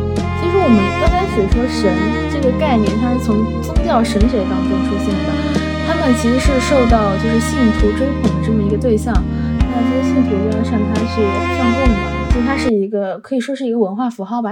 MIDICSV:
0, 0, Header, 1, 7, 480
1, 0, Start_track
1, 0, Tempo, 899550
1, 809, Time_signature, 6, 3, 24, 8
1, 6772, End_track
2, 0, Start_track
2, 0, Title_t, "Violin section"
2, 0, Program_c, 0, 48
2, 0, Note_on_c, 0, 68, 87
2, 790, Note_off_c, 0, 68, 0
2, 815, Note_on_c, 0, 70, 93
2, 1291, Note_off_c, 0, 70, 0
2, 1292, Note_on_c, 0, 72, 120
2, 1986, Note_off_c, 0, 72, 0
2, 2010, Note_on_c, 0, 74, 99
2, 2246, Note_off_c, 0, 74, 0
2, 2247, Note_on_c, 0, 75, 127
2, 4159, Note_on_c, 0, 72, 88
2, 4161, Note_off_c, 0, 75, 0
2, 4882, Note_off_c, 0, 72, 0
2, 5122, Note_on_c, 0, 74, 96
2, 5585, Note_off_c, 0, 74, 0
2, 5605, Note_on_c, 0, 72, 101
2, 6565, Note_off_c, 0, 72, 0
2, 6571, Note_on_c, 0, 70, 93
2, 6772, Note_off_c, 0, 70, 0
2, 6772, End_track
3, 0, Start_track
3, 0, Title_t, "Cello"
3, 0, Program_c, 1, 42
3, 96, Note_on_c, 1, 65, 112
3, 791, Note_off_c, 1, 65, 0
3, 814, Note_on_c, 1, 63, 104
3, 1509, Note_off_c, 1, 63, 0
3, 2011, Note_on_c, 1, 58, 75
3, 2248, Note_on_c, 1, 60, 93
3, 2256, Note_off_c, 1, 58, 0
3, 2722, Note_on_c, 1, 62, 96
3, 2730, Note_off_c, 1, 60, 0
3, 2960, Note_on_c, 1, 63, 96
3, 2968, Note_off_c, 1, 62, 0
3, 3439, Note_off_c, 1, 63, 0
3, 3443, Note_on_c, 1, 65, 100
3, 3683, Note_on_c, 1, 63, 101
3, 3691, Note_off_c, 1, 65, 0
3, 4643, Note_off_c, 1, 63, 0
3, 4885, Note_on_c, 1, 58, 86
3, 5127, Note_on_c, 1, 60, 113
3, 5135, Note_off_c, 1, 58, 0
3, 5608, Note_off_c, 1, 60, 0
3, 5856, Note_on_c, 1, 65, 114
3, 6570, Note_on_c, 1, 63, 93
3, 6578, Note_off_c, 1, 65, 0
3, 6772, Note_off_c, 1, 63, 0
3, 6772, End_track
4, 0, Start_track
4, 0, Title_t, "Nylon-string guitar"
4, 0, Program_c, 2, 24
4, 0, Note_on_c, 2, 41, 75
4, 0, Note_on_c, 2, 53, 63
4, 0, Note_on_c, 2, 56, 56
4, 0, Note_on_c, 2, 60, 64
4, 83, Note_off_c, 2, 41, 0
4, 90, Note_on_c, 2, 41, 83
4, 204, Note_off_c, 2, 56, 0
4, 211, Note_on_c, 2, 56, 58
4, 326, Note_off_c, 2, 60, 0
4, 333, Note_on_c, 2, 60, 64
4, 450, Note_off_c, 2, 56, 0
4, 456, Note_on_c, 2, 56, 59
4, 570, Note_off_c, 2, 53, 0
4, 572, Note_on_c, 2, 53, 58
4, 688, Note_off_c, 2, 56, 0
4, 695, Note_on_c, 2, 56, 65
4, 814, Note_on_c, 2, 51, 69
4, 858, Note_off_c, 2, 41, 0
4, 859, Note_off_c, 2, 60, 0
4, 860, Note_off_c, 2, 56, 0
4, 929, Note_on_c, 2, 58, 51
4, 1048, Note_on_c, 2, 65, 66
4, 1160, Note_off_c, 2, 58, 0
4, 1166, Note_on_c, 2, 58, 54
4, 1285, Note_off_c, 2, 53, 0
4, 1287, Note_on_c, 2, 55, 66
4, 1398, Note_off_c, 2, 58, 0
4, 1405, Note_on_c, 2, 58, 57
4, 1641, Note_off_c, 2, 58, 0
4, 1647, Note_on_c, 2, 58, 65
4, 1759, Note_off_c, 2, 65, 0
4, 1766, Note_on_c, 2, 65, 68
4, 1782, Note_off_c, 2, 51, 0
4, 1880, Note_off_c, 2, 58, 0
4, 1887, Note_on_c, 2, 58, 61
4, 2004, Note_off_c, 2, 55, 0
4, 2006, Note_on_c, 2, 55, 61
4, 2119, Note_off_c, 2, 58, 0
4, 2125, Note_on_c, 2, 58, 61
4, 2242, Note_on_c, 2, 51, 72
4, 2291, Note_off_c, 2, 65, 0
4, 2292, Note_off_c, 2, 58, 0
4, 2362, Note_on_c, 2, 60, 60
4, 2599, Note_off_c, 2, 60, 0
4, 2601, Note_on_c, 2, 60, 51
4, 2719, Note_off_c, 2, 55, 0
4, 2721, Note_on_c, 2, 55, 66
4, 2835, Note_off_c, 2, 60, 0
4, 2837, Note_on_c, 2, 60, 62
4, 2960, Note_off_c, 2, 51, 0
4, 3075, Note_off_c, 2, 60, 0
4, 3077, Note_on_c, 2, 60, 61
4, 3313, Note_off_c, 2, 60, 0
4, 3315, Note_on_c, 2, 60, 63
4, 3430, Note_off_c, 2, 55, 0
4, 3436, Note_on_c, 2, 55, 54
4, 3554, Note_off_c, 2, 60, 0
4, 3556, Note_on_c, 2, 60, 63
4, 3675, Note_on_c, 2, 51, 68
4, 3789, Note_off_c, 2, 60, 0
4, 3791, Note_on_c, 2, 60, 49
4, 4032, Note_off_c, 2, 60, 0
4, 4034, Note_on_c, 2, 60, 56
4, 4149, Note_off_c, 2, 55, 0
4, 4156, Note_on_c, 2, 55, 66
4, 4270, Note_off_c, 2, 60, 0
4, 4272, Note_on_c, 2, 60, 57
4, 4388, Note_off_c, 2, 51, 0
4, 4395, Note_on_c, 2, 51, 77
4, 4513, Note_off_c, 2, 60, 0
4, 4515, Note_on_c, 2, 60, 58
4, 4634, Note_on_c, 2, 62, 62
4, 4756, Note_off_c, 2, 60, 0
4, 4758, Note_on_c, 2, 60, 52
4, 4871, Note_off_c, 2, 55, 0
4, 4877, Note_on_c, 2, 55, 50
4, 4999, Note_off_c, 2, 60, 0
4, 5001, Note_on_c, 2, 60, 57
4, 5120, Note_off_c, 2, 51, 0
4, 5122, Note_on_c, 2, 53, 64
4, 5170, Note_off_c, 2, 55, 0
4, 5170, Note_off_c, 2, 62, 0
4, 5241, Note_off_c, 2, 60, 0
4, 5243, Note_on_c, 2, 60, 49
4, 5365, Note_on_c, 2, 65, 59
4, 5481, Note_off_c, 2, 60, 0
4, 5488, Note_on_c, 2, 60, 53
4, 5609, Note_on_c, 2, 56, 63
4, 5721, Note_off_c, 2, 60, 0
4, 5728, Note_on_c, 2, 60, 59
4, 5847, Note_off_c, 2, 53, 0
4, 5849, Note_on_c, 2, 53, 79
4, 5963, Note_off_c, 2, 60, 0
4, 5970, Note_on_c, 2, 60, 58
4, 6086, Note_off_c, 2, 65, 0
4, 6088, Note_on_c, 2, 65, 64
4, 6202, Note_off_c, 2, 60, 0
4, 6209, Note_on_c, 2, 60, 57
4, 6322, Note_off_c, 2, 56, 0
4, 6329, Note_on_c, 2, 56, 59
4, 6442, Note_off_c, 2, 60, 0
4, 6448, Note_on_c, 2, 60, 62
4, 6563, Note_off_c, 2, 53, 0
4, 6565, Note_on_c, 2, 51, 69
4, 6614, Note_off_c, 2, 56, 0
4, 6614, Note_off_c, 2, 60, 0
4, 6683, Note_on_c, 2, 58, 55
4, 6772, Note_off_c, 2, 51, 0
4, 6772, Note_off_c, 2, 58, 0
4, 6772, Note_off_c, 2, 65, 0
4, 6772, End_track
5, 0, Start_track
5, 0, Title_t, "Clean electric guitar"
5, 0, Program_c, 3, 27
5, 5125, Note_on_c, 3, 56, 83
5, 5235, Note_off_c, 3, 56, 0
5, 5242, Note_on_c, 3, 56, 59
5, 5366, Note_on_c, 3, 65, 57
5, 5478, Note_off_c, 3, 56, 0
5, 5484, Note_on_c, 3, 56, 68
5, 5605, Note_on_c, 3, 60, 52
5, 5718, Note_off_c, 3, 56, 0
5, 5725, Note_on_c, 3, 56, 56
5, 5837, Note_off_c, 3, 56, 0
5, 5843, Note_on_c, 3, 56, 75
5, 5959, Note_off_c, 3, 56, 0
5, 5966, Note_on_c, 3, 56, 54
5, 6083, Note_off_c, 3, 65, 0
5, 6085, Note_on_c, 3, 65, 67
5, 6197, Note_off_c, 3, 56, 0
5, 6203, Note_on_c, 3, 56, 63
5, 6318, Note_off_c, 3, 60, 0
5, 6325, Note_on_c, 3, 60, 54
5, 6437, Note_off_c, 3, 56, 0
5, 6444, Note_on_c, 3, 56, 56
5, 6560, Note_off_c, 3, 56, 0
5, 6563, Note_on_c, 3, 55, 78
5, 6612, Note_off_c, 3, 60, 0
5, 6681, Note_off_c, 3, 55, 0
5, 6683, Note_on_c, 3, 55, 58
5, 6699, Note_off_c, 3, 65, 0
5, 6772, Note_off_c, 3, 55, 0
5, 6772, End_track
6, 0, Start_track
6, 0, Title_t, "Fingered electric bass"
6, 0, Program_c, 4, 33
6, 0, Note_on_c, 4, 29, 84
6, 548, Note_off_c, 4, 29, 0
6, 571, Note_on_c, 4, 38, 91
6, 795, Note_off_c, 4, 38, 0
6, 809, Note_on_c, 4, 39, 104
6, 1985, Note_off_c, 4, 39, 0
6, 2006, Note_on_c, 4, 38, 98
6, 2230, Note_off_c, 4, 38, 0
6, 2245, Note_on_c, 4, 39, 106
6, 3419, Note_off_c, 4, 39, 0
6, 3442, Note_on_c, 4, 38, 81
6, 3666, Note_off_c, 4, 38, 0
6, 3678, Note_on_c, 4, 39, 108
6, 4861, Note_off_c, 4, 39, 0
6, 4883, Note_on_c, 4, 39, 82
6, 5110, Note_off_c, 4, 39, 0
6, 5124, Note_on_c, 4, 41, 105
6, 6305, Note_off_c, 4, 41, 0
6, 6329, Note_on_c, 4, 38, 78
6, 6552, Note_off_c, 4, 38, 0
6, 6565, Note_on_c, 4, 39, 109
6, 6772, Note_off_c, 4, 39, 0
6, 6772, End_track
7, 0, Start_track
7, 0, Title_t, "Drums"
7, 86, Note_on_c, 9, 51, 75
7, 94, Note_on_c, 9, 38, 87
7, 139, Note_off_c, 9, 51, 0
7, 148, Note_off_c, 9, 38, 0
7, 328, Note_on_c, 9, 51, 39
7, 381, Note_off_c, 9, 51, 0
7, 567, Note_on_c, 9, 51, 57
7, 572, Note_on_c, 9, 36, 93
7, 620, Note_off_c, 9, 51, 0
7, 625, Note_off_c, 9, 36, 0
7, 810, Note_on_c, 9, 51, 65
7, 811, Note_on_c, 9, 36, 109
7, 864, Note_off_c, 9, 36, 0
7, 864, Note_off_c, 9, 51, 0
7, 1049, Note_on_c, 9, 51, 39
7, 1103, Note_off_c, 9, 51, 0
7, 1294, Note_on_c, 9, 51, 59
7, 1347, Note_off_c, 9, 51, 0
7, 1527, Note_on_c, 9, 51, 78
7, 1536, Note_on_c, 9, 38, 89
7, 1581, Note_off_c, 9, 51, 0
7, 1589, Note_off_c, 9, 38, 0
7, 1769, Note_on_c, 9, 51, 37
7, 1822, Note_off_c, 9, 51, 0
7, 2005, Note_on_c, 9, 51, 60
7, 2008, Note_on_c, 9, 36, 89
7, 2058, Note_off_c, 9, 51, 0
7, 2061, Note_off_c, 9, 36, 0
7, 2243, Note_on_c, 9, 51, 66
7, 2245, Note_on_c, 9, 36, 108
7, 2297, Note_off_c, 9, 51, 0
7, 2299, Note_off_c, 9, 36, 0
7, 2480, Note_on_c, 9, 51, 40
7, 2534, Note_off_c, 9, 51, 0
7, 2726, Note_on_c, 9, 51, 57
7, 2780, Note_off_c, 9, 51, 0
7, 2958, Note_on_c, 9, 51, 75
7, 2966, Note_on_c, 9, 38, 100
7, 3012, Note_off_c, 9, 51, 0
7, 3020, Note_off_c, 9, 38, 0
7, 3203, Note_on_c, 9, 51, 36
7, 3256, Note_off_c, 9, 51, 0
7, 3442, Note_on_c, 9, 36, 89
7, 3442, Note_on_c, 9, 51, 65
7, 3495, Note_off_c, 9, 36, 0
7, 3496, Note_off_c, 9, 51, 0
7, 3680, Note_on_c, 9, 36, 118
7, 3680, Note_on_c, 9, 51, 65
7, 3733, Note_off_c, 9, 36, 0
7, 3733, Note_off_c, 9, 51, 0
7, 3918, Note_on_c, 9, 51, 36
7, 3971, Note_off_c, 9, 51, 0
7, 4158, Note_on_c, 9, 36, 90
7, 4161, Note_on_c, 9, 51, 58
7, 4212, Note_off_c, 9, 36, 0
7, 4214, Note_off_c, 9, 51, 0
7, 4397, Note_on_c, 9, 51, 73
7, 4405, Note_on_c, 9, 38, 97
7, 4450, Note_off_c, 9, 51, 0
7, 4458, Note_off_c, 9, 38, 0
7, 4641, Note_on_c, 9, 51, 35
7, 4694, Note_off_c, 9, 51, 0
7, 4882, Note_on_c, 9, 51, 60
7, 4883, Note_on_c, 9, 36, 88
7, 4935, Note_off_c, 9, 51, 0
7, 4937, Note_off_c, 9, 36, 0
7, 5125, Note_on_c, 9, 36, 116
7, 5125, Note_on_c, 9, 51, 64
7, 5178, Note_off_c, 9, 51, 0
7, 5179, Note_off_c, 9, 36, 0
7, 5365, Note_on_c, 9, 51, 40
7, 5418, Note_off_c, 9, 51, 0
7, 5613, Note_on_c, 9, 51, 55
7, 5667, Note_off_c, 9, 51, 0
7, 5845, Note_on_c, 9, 51, 78
7, 5853, Note_on_c, 9, 38, 98
7, 5898, Note_off_c, 9, 51, 0
7, 5906, Note_off_c, 9, 38, 0
7, 6090, Note_on_c, 9, 51, 35
7, 6143, Note_off_c, 9, 51, 0
7, 6324, Note_on_c, 9, 51, 54
7, 6328, Note_on_c, 9, 36, 88
7, 6378, Note_off_c, 9, 51, 0
7, 6381, Note_off_c, 9, 36, 0
7, 6565, Note_on_c, 9, 51, 67
7, 6566, Note_on_c, 9, 36, 111
7, 6618, Note_off_c, 9, 51, 0
7, 6619, Note_off_c, 9, 36, 0
7, 6772, End_track
0, 0, End_of_file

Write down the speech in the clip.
其实我们刚开始说神这个概念，它是从宗教神学当中出现的，他们其实是受到就是信徒追捧的这么一个对象。那这些信徒就要上他去上供嘛，其实它是一个可以说是一个文化符号吧。